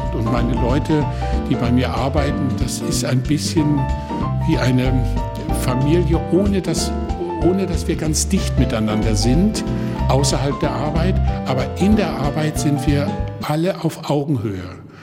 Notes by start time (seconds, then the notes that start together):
Already playing: D5 E5 A#5
0.04 A#1, hi-hat pedal
0.24 E3 G3 A#3 D4 E5 G5 C6, snare
0.37 A1, kick, snare, ride
0.57 D5 E5 A5, kick
0.69 G1, kick, hi-hat pedal, ride
0.80 snare
0.88 A#5, muted upright bass stroke, snare, ride
1.00 B1 D5 F5 A5, kick, ride
1.22 B4 D5 G5
1.32 D2 F3 A3 B3 D4, hi-hat pedal, ride
1.53 A4 B4 F5, snare, ride
1.64 E2, kick, ride
1.97 F2 E5, kick, hi-hat pedal, ride
2.17 F4 B4 D5, kick, crash
2.28 G2 F3 A3 B3 D4
2.49 snare
2.60 A2, kick, hi-hat pedal, ride
2.80 F3 A3 B3 D4, ride
2.92 B2, kick
3.25 G2, kick, hi-hat pedal, ride
3.45 snare, ride
3.57 C2 E3 G3 A#3 D4 D5 E5 A#5, kick, ride
3.77 D5 E5 A5
3.88 D2, kick, hi-hat pedal, ride
4.08 E3 G3 A#3 D4 A#5, ride
4.20 C2 E5 G5 C6, kick, ride
4.41 A#5
4.52 A#1 D5 E5 A5, kick, hi-hat pedal, ride
4.73 ride
4.85 G1 A#4 E5 G5, kick, ride
5.05 ride
5.16 A1 D5 E5 A#5, kick, hi-hat pedal, ride
5.37 snare, ride
5.48 A#1 E3 G3 A#3 D4 A#4 E5 G5, kick, ride
5.69 D5 E5 A5
5.81 C2, kick, hi-hat pedal, ride
6.01 ride
6.13 G2 B4 D5 G5, kick, ride
6.34 F3 A3 B3 D4
6.45 E2, kick, hi-hat pedal, ride
6.64 F3 A3 B3 E4, muted upright bass stroke, snare, ride
6.77 D2 A4 B4 F5, kick, ride
7.09 F2 G5, kick, hi-hat pedal, ride
7.29 A5
7.41 G2 A4 B4 F5, kick, ride
7.73 E2, kick, hi-hat pedal, ride
7.83 D2
7.93 B1, ride
8.05 D2, kick, ride
8.37 C2 D5, snare, hi-hat pedal
8.57 A4 C5 E5, kick, crash
8.69 D2
8.89 F#3 A3 C4 E4 A4 C5 F#5, muted upright bass stroke, snare
9.02 G1, kick, hi-hat pedal, ride
9.22 C5 E5 G5, ride
9.34 A1, kick, ride
9.53 F#3 A3 C4 E4, muted upright bass stroke, snare
9.66 B1, kick, hi-hat pedal, ride
9.87 ride
9.95 C2 A5 A#5, kick, ride
10.00 D5 E5
10.19 D5 E5 A#5
10.31 A1, kick, hi-hat pedal, ride
10.51 C6, muted upright bass stroke, snare, ride
10.62 A#1 G3 A#3 D4 E4 D5 E5 A5, kick, ride
10.83 G5, snare
10.95 C2 E5, kick, hi-hat pedal, ride
11.15 F5, kick
11.27 G2 B4 D5 G5, kick, ride
11.47 A4 B4 F5
11.59 F2, kick, hi-hat pedal, ride
11.80 B4 D5 G5, snare, ride
11.91 A2 A3 B3 D4 F4, kick, ride
12.11 E5, muted upright bass stroke
12.24 A#2 F4 B4 D5, kick, hi-hat pedal, ride
12.44 ride
12.55 B2 A4 D5 F5, kick, ride
12.76 D5 G5
12.87 G2, kick, hi-hat pedal, ride
13.07 B4 D5 G#5, snare, ride
13.19 G#2
13.40 snare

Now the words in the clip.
Und meine Leute, die bei mir arbeiten, das ist ein bisschen wie eine Familie, ohne dass, ohne dass wir ganz dicht miteinander sind, außerhalb der Arbeit. Aber in der Arbeit sind wir alle auf Augenhöhe.